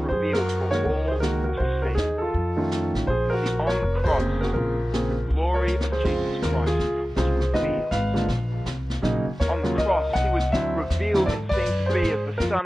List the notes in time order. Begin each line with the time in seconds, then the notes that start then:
0.09 F#2 G#4 C5, brush sweep, kick
0.34 F#4 A#4, snare, ride
0.48 hi-hat pedal
0.71 D#3 G#3 A#3 F#4 A#4 C#5, snare
0.85 C#2, brush sweep, kick
1.08 G#4 C5
1.20 D#3 G#3 A#3 F#4 A#4, snare, hi-hat pedal
1.44 F#4 A#4
1.57 C2 F#4 C5, brush sweep, kick
1.82 F#4 A#4
1.95 D#2 D#4 G#4, snare, hi-hat pedal
2.18 F4 A4
2.34 F2, brush sweep, kick
2.56 D#3 A3 C#4 F4
2.71 snare, hi-hat pedal
2.94 A1, snare
3.07 A#1 G#4 C5, brush sweep, kick
3.30 F#4 A#4
3.45 snare, hi-hat pedal
3.67 A#4 C#5, snare
3.82 F1, brush sweep, kick
3.96 B4
4.04 G#4 C5, kick, ride
4.19 C#3 A#3 C4 G#4, hi-hat pedal
4.41 F#4 A#4, snare
4.54 A#1 F4 A#4, brush sweep, kick
4.93 C#3 A#3 C4 G#4, snare, hi-hat pedal
5.31 C#2, brush sweep, kick
5.54 A#4 C#5
5.68 hi-hat pedal, high tom
5.81 snare
5.92 G#4 C5, snare
6.04 F2 C#3 G#3 C4 F4, brush sweep, kick, snare, crash
6.28 muted upright bass stroke
6.42 D#2 F4 A#4, kick, snare, hi-hat pedal
6.66 F4 G#4, snare
6.79 C#2, brush sweep, kick, snare
7.16 C2 C#3 G#3 C4 F4 G#4 C5, kick, snare, hi-hat pedal
7.41 snare
7.54 F1 D#3 G#3 B3 F4 B4 D#5, brush sweep, kick, snare
7.77 muted upright bass stroke
7.91 G#1 B4 F5, kick, snare, hi-hat pedal
8.14 D3 G#3 A#3 F4, snare
8.28 A#1, brush sweep, kick, snare
8.66 C2, kick, snare, hi-hat pedal
8.90 snare
9.02 A#1 C#3 F#3 A#3 D#4, brush sweep, kick, snare
9.26 muted upright bass stroke
9.40 D#2 A#4 C#5, kick, snare, hi-hat pedal
9.64 C#3 F#3 A#3 F4, snare
9.78 C#2 A#4 D#5, brush sweep, kick, snare
10.13 C2 D#5 F#5, kick, snare, hi-hat pedal
10.39 snare
10.52 D2 D3 F#3 C4 E4 C5 E5, brush sweep, kick, snare
10.90 E2, kick, snare, hi-hat pedal
11.13 D3 F#3 C4 E4, snare
11.26 G#2 A4 D5, brush sweep, kick, snare
11.49 B4 D5, kick, crash
11.65 F#2, hi-hat pedal
11.86 G#4 C5, snare
12.02 G#2, brush sweep, kick, snare
12.38 F2 F4 A#4, kick, snare, hi-hat pedal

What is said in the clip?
revealed for all to see. And see, on the cross, the glory of Jesus Christ was revealed. On the cross, he was revealed and seen to be as the Son